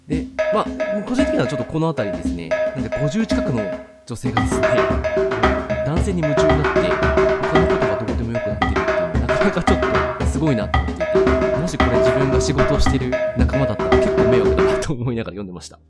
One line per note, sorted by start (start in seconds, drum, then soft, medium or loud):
0.12 djembe bass medium
0.39 cowbell soft
0.54 djembe slap soft
0.66 djembe tone medium
0.80 cowbell soft
0.92 djembe slap soft
1.07 djembe slap soft
1.19 cowbell soft
1.19 djembe bass medium
1.33 djembe tone medium
1.45 cowbell soft
1.60 djembe slap soft
1.98 cowbell soft
2.13 djembe slap soft
2.13 djembe tone soft
2.25 djembe bass medium
2.51 cowbell soft
2.66 djembe slap soft
2.78 djembe tone medium
2.92 cowbell soft
3.05 djembe slap soft
3.20 djembe slap medium
3.30 cowbell soft
3.30 djembe bass medium
3.46 djembe tone medium
3.58 cowbell soft
3.72 djembe slap medium
4.25 djembe slap medium
4.25 djembe tone medium
4.36 bombo rim medium
4.36 bombo low medium
4.36 low conga medium
4.36 djembe bass medium
4.52 djembe slap soft
4.52 djembe tone medium
4.63 cowbell medium
4.63 djembe slap medium
4.78 djembe slap medium
4.78 high conga soft
4.89 bombo low medium
4.89 djembe slap soft
4.89 high conga medium
4.89 low conga medium
4.89 djembe bass medium
5.04 cowbell medium
5.17 djembe tone medium
5.17 high conga soft
5.31 djembe slap medium
5.43 bombo rim loud
5.43 bombo low medium
5.43 cowbell soft
5.43 djembe slap medium
5.43 djembe bass medium
5.43 low conga medium
5.57 djembe tone medium
5.70 cowbell soft
5.70 high conga medium
5.84 high conga soft
5.96 bombo low medium
5.96 djembe slap medium
5.96 djembe bass medium
5.96 low conga medium
6.10 djembe slap soft
6.10 djembe tone soft
6.10 high conga soft
6.23 cowbell soft
6.37 high conga soft
6.37 djembe tone loud
6.49 bombo rim medium
6.49 bombo low medium
6.49 djembe slap medium
6.49 djembe bass medium
6.49 low conga medium
6.64 djembe slap soft
6.64 djembe slap medium
6.64 djembe tone soft
6.76 cowbell soft
6.76 djembe tone medium
6.90 djembe slap medium
6.90 high conga soft
7.02 bombo low medium
7.02 djembe slap soft
7.02 djembe slap medium
7.02 high conga medium
7.02 low conga medium
7.02 djembe bass medium
7.17 cowbell soft
7.17 djembe tone soft
7.17 djembe tone medium
7.29 djembe slap medium
7.29 high conga soft
7.43 djembe slap soft
7.43 djembe slap medium
7.55 bombo rim loud
7.55 bombo low loud
7.55 cowbell soft
7.55 djembe tone loud
7.55 djembe bass medium
7.55 low conga medium
7.69 djembe slap medium
7.69 djembe tone medium
7.82 cowbell soft
7.82 djembe slap medium
7.82 high conga medium
8.08 bombo low loud
8.08 djembe slap medium
8.08 djembe bass medium
8.08 low conga medium
8.22 djembe slap soft
8.22 djembe tone soft
8.22 high conga soft
8.35 cowbell soft
8.50 high conga medium
8.61 bombo rim loud
8.61 bombo low loud
8.61 djembe bass medium
8.61 low conga medium
8.76 djembe slap medium
8.76 djembe slap soft
8.76 djembe tone soft
8.88 cowbell soft
8.88 djembe slap medium
9.03 high conga soft
9.14 bombo low medium
9.14 djembe slap soft
9.14 high conga medium
9.14 djembe bass medium
9.14 low conga medium
9.29 cowbell medium
9.29 djembe slap medium
9.29 djembe tone soft
9.41 djembe slap medium
9.41 high conga soft
9.56 djembe slap medium
9.67 bombo rim medium
9.67 bombo low loud
9.67 cowbell soft
9.67 djembe bass medium
9.67 low conga medium
9.82 djembe slap medium
9.82 djembe tone medium
9.94 cowbell soft
9.94 djembe slap medium
9.94 high conga medium
10.09 high conga soft
10.20 bombo low loud
10.20 djembe slap medium
10.20 djembe bass medium
10.20 low conga medium
10.35 djembe slap soft
10.35 djembe tone medium
10.35 high conga soft
10.47 cowbell soft
10.61 high conga medium
10.74 bombo rim medium
10.74 bombo low loud
10.74 djembe slap soft
10.74 djembe bass medium
10.74 low conga medium
10.88 djembe slap medium
10.88 djembe tone medium
11.00 bombo rim soft
11.00 cowbell soft
11.14 bombo rim soft
11.14 djembe tone medium
11.26 bombo low medium
11.26 djembe slap medium
11.26 high conga medium
11.26 djembe bass medium
11.26 low conga medium
11.41 cowbell soft
11.41 djembe slap soft
11.41 djembe tone medium
11.41 high conga soft
11.41 djembe tone medium
11.53 djembe slap soft
11.53 djembe tone medium
11.53 high conga soft
11.68 djembe slap medium
11.80 bombo rim loud
11.80 bombo low medium
11.80 cowbell soft
11.80 djembe slap medium
11.80 djembe bass medium
11.80 low conga medium
11.94 djembe tone medium
12.06 cowbell soft
12.06 djembe slap medium
12.06 high conga medium
12.20 djembe slap soft
12.20 djembe tone medium
12.20 low conga soft
12.32 bombo low medium
12.32 djembe tone medium
12.32 low conga soft
12.32 djembe bass soft
12.48 bombo rim soft
12.48 djembe bass soft
12.48 low conga medium
12.58 bombo rim soft
12.58 cowbell soft
12.58 djembe slap medium
12.58 djembe slap soft
12.58 high conga medium
12.74 djembe slap medium
12.74 high conga medium
12.86 bombo rim medium
12.86 bombo low medium
12.86 djembe bass medium
12.86 low conga medium
13.01 djembe slap medium
13.01 djembe tone medium
13.12 cowbell soft
13.27 high conga soft
13.39 bombo low medium
13.39 djembe slap soft
13.39 high conga medium
13.39 djembe bass medium
13.39 low conga medium
13.53 cowbell soft
13.53 djembe tone medium
13.66 high conga soft
13.79 djembe slap medium
13.79 djembe tone medium
13.92 bombo rim medium
13.92 bombo low medium
13.92 cowbell soft
13.92 djembe tone medium
13.92 djembe bass medium
13.92 low conga medium
14.06 djembe tone medium
14.18 cowbell soft
14.18 djembe tone medium
14.18 high conga medium
14.32 djembe tone medium
14.32 high conga soft
14.44 bombo low medium
14.44 djembe slap medium
14.44 djembe tone medium
14.44 djembe bass medium
14.44 low conga medium
14.59 djembe slap soft
14.59 djembe tone loud
14.59 djembe tone soft
14.59 high conga soft
14.71 cowbell soft
14.71 djembe tone medium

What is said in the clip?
で、まあ、個人的にはちょっとこのあたりですね。なんで50近くの女性がですね、 もう男性に夢中になって、他のことがどうでもよくなってるっていうのはなかなかちょっとすごいなと思っていて、もしこれ自分が仕事をしてる仲間だったら結構迷惑だなと思いながら読んでました。